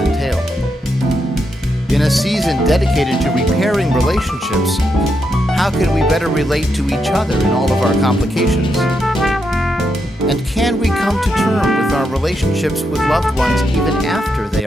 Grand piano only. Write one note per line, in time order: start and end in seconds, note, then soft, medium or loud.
0.10 0.23 F5 medium
0.25 0.34 E5 medium
0.37 0.50 D5 medium
0.50 0.60 C5 medium
0.63 0.71 B4 medium
1.01 1.36 C3 medium
1.01 1.36 F3 medium
1.01 1.36 B3 medium
1.01 1.36 E4 medium
2.06 2.17 C#5 medium
2.18 2.32 D5 medium
2.34 2.44 E5 loud
2.44 2.58 G5 loud
2.58 2.68 F3 medium
2.58 2.68 B3 medium
2.58 2.69 E4 medium
2.58 2.69 A4 medium
2.58 2.69 F5 medium
2.72 2.85 E5 medium
2.86 2.96 F5 loud
2.98 3.11 G5 medium
3.11 3.46 C3 medium
3.11 3.46 F3 medium
3.11 3.46 B3 medium
3.11 3.46 E4 medium
3.11 3.23 E5 medium
3.25 3.38 F5 loud
3.40 3.49 A4 medium
3.48 3.62 C3 medium
3.48 3.62 F3 medium
3.48 3.62 B3 medium
3.48 3.63 E4 medium
3.48 3.63 C5 medium
3.64 3.74 E5 medium
3.77 3.91 F5 medium
3.89 3.99 C3 medium
3.89 3.99 F3 medium
3.89 3.99 B3 medium
3.89 3.99 E4 medium
3.89 4.01 A5 loud
4.03 4.17 C6 medium
4.17 4.27 E6 loud
4.29 4.43 D6 loud
4.42 4.53 C#6 loud
4.51 4.66 G3 medium
4.51 4.66 C#4 medium
4.51 4.66 F#4 medium
4.51 4.67 A4 medium
4.51 4.68 B5 medium
4.68 4.79 A5 medium
4.82 4.95 G5 medium
4.94 5.04 D3 medium
4.94 5.04 G3 medium
4.94 5.04 C#4 medium
4.94 5.04 E4 medium
4.94 5.06 G#5 medium
5.09 5.22 A5 medium
5.23 5.32 B5 loud
5.34 5.48 C#6 loud
5.49 5.55 F#5 loud
5.73 5.83 E3 medium
5.73 5.83 A3 medium
5.73 5.83 D4 medium
5.73 5.83 F#4 medium
5.87 6.01 G4 medium
5.87 6.01 D5 medium
5.87 6.00 E5 medium
5.87 6.01 G5 medium
6.01 6.11 A4 medium
6.01 6.11 E5 medium
6.01 6.11 F#5 medium
6.01 6.11 A5 loud
6.26 6.36 E3 medium
6.26 6.36 A3 medium
6.26 6.36 D4 medium
6.26 6.36 F#4 medium
6.92 7.06 F#4 medium
6.92 7.06 B4 medium
6.92 7.05 D5 medium
6.92 7.06 F#5 medium
7.06 7.12 G4 medium
7.06 7.12 D5 medium
7.06 7.12 E5 medium
7.06 7.12 G5 loud
7.32 7.66 E3 medium
7.32 7.67 A3 medium
7.32 7.67 D4 medium
7.32 7.67 F#4 medium
7.44 7.68 A4 medium
7.44 7.68 E5 medium
7.44 7.68 F#5 medium
7.44 7.68 A5 medium
7.70 7.94 G4 medium
7.70 7.94 D5 medium
7.70 7.94 E5 medium
7.70 7.94 G5 medium
7.84 8.19 D3 medium
7.84 8.19 G3 medium
7.84 8.19 C#4 medium
7.84 8.19 E4 medium
8.37 8.72 F3 medium
8.37 8.72 B3 medium
8.37 8.72 E4 medium
8.37 8.72 A4 medium
8.73 8.87 F3 medium
8.73 8.88 B3 medium
8.73 8.88 E4 medium
8.73 8.88 A4 medium
8.73 8.88 C5 medium
9.15 9.25 E3 medium
9.15 9.25 A3 medium
9.15 9.25 D4 medium
9.15 9.26 G4 medium
9.15 9.26 B4 medium
9.78 9.93 F3 medium
9.78 9.92 B3 medium
9.78 9.93 E4 soft
9.78 9.93 A4 medium
9.78 9.93 C5 medium
10.19 10.30 D3 medium
10.19 10.30 G3 medium
10.19 10.30 C4 medium
10.19 10.30 F4 medium
10.19 10.31 A4 medium
10.57 10.96 D3 medium
10.57 10.96 G3 soft
10.57 10.96 C4 soft
10.57 10.96 F4 soft
10.57 10.96 A4 medium
11.38 11.51 C3 medium
11.38 11.51 F3 medium
11.38 11.51 B3 medium
11.38 11.51 E4 medium
11.38 11.51 G4 medium
11.63 12.02 D3 medium
11.63 12.02 G3 medium
11.63 12.03 C4 medium
11.63 12.02 F4 medium
11.63 12.03 A4 medium
12.41 12.56 E3 medium
12.41 12.56 A3 medium
12.41 12.56 D4 medium
12.41 12.56 G4 medium
12.41 12.56 B4 medium
12.69 13.07 E3 medium
12.69 13.07 A3 medium
12.69 13.08 D4 soft
12.69 13.08 G4 medium
12.69 13.08 B4 medium
13.48 13.62 G3 medium
13.48 13.62 C#4 medium
13.48 13.62 F#4 medium
13.48 13.62 B4 medium
13.48 13.62 D5 medium
13.74 14.13 D3 medium
13.74 14.13 G3 medium
13.74 14.13 C#4 medium
13.74 14.13 F#4 medium
13.74 14.13 A4 medium
14.54 14.61 E3 medium
14.54 14.61 A3 medium
14.54 14.61 D4 medium
14.54 14.61 G4 soft
14.54 14.61 A4 medium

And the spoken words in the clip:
entail. In a season dedicated to repairing relationships, how can we better relate to each other in all of our complications? And can we come to term with our relationships with loved ones even after they